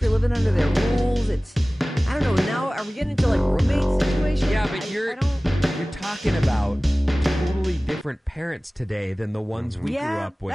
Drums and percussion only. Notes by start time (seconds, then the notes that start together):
0.35 open hi-hat
0.59 snare
0.75 snare, open hi-hat
0.98 closed hi-hat
1.16 open hi-hat
1.56 kick, open hi-hat
1.81 snare
1.97 kick, open hi-hat
2.21 snare
2.37 snare, open hi-hat
2.78 open hi-hat
3.18 kick, open hi-hat
3.59 kick, open hi-hat
3.82 closed hi-hat
4.00 snare, open hi-hat
4.41 snare, open hi-hat
4.65 snare
4.81 open hi-hat
5.21 kick, open hi-hat
5.46 snare
5.62 snare, open hi-hat
6.03 open hi-hat
6.27 snare
6.43 kick, open hi-hat
6.84 open hi-hat
7.08 snare
7.24 snare, open hi-hat
7.47 closed hi-hat
7.64 open hi-hat
7.89 snare